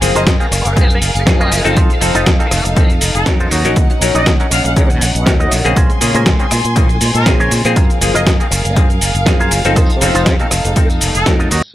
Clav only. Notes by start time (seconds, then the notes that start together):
0.01 F3 A#3 C4 G#4
0.40 F3 A#3 C4 G#4
0.76 F3 A#3 C4 G#4
1.26 F3 A#3 G#4
1.64 F3 C4 D#4 A4
2.01 F3 C4 D#4 A4
2.40 F3 C4 D#4 A4
2.76 F3 C4 D#4 A4
3.26 F#3 C#4 D#4 A#4
3.65 F#3 C#4 D#4 A#4
4.02 F#3 C#4 D#4 A#4
4.40 F#3 C#4 D#4 A#4
4.76 F#3 C#4 D#4 A#4
5.26 F#3 C#4 D#4 A#4
5.65 C#3 A#3 C4 G#4
6.01 C#3 A#3 G#4
6.39 C#3 A#3 C4 G#4
6.76 C#3 A#3 C4 G#4
7.26 C#3 A#3 C4 G#4
7.65 F3 A#3 C4 G#4
8.01 F3 A#3 G#4
8.40 F3 A#3 C4 G#4
8.76 F3 A#3 C4 G#4
9.26 F3 A#3 G#4
9.65 F3 C4 D#4 A4
10.02 F3 C4 D#4 A4
10.40 F3 C4 D#4 A4
10.76 F3 C4 D#4 A4
11.26 F#3 C#4 D#4 A#4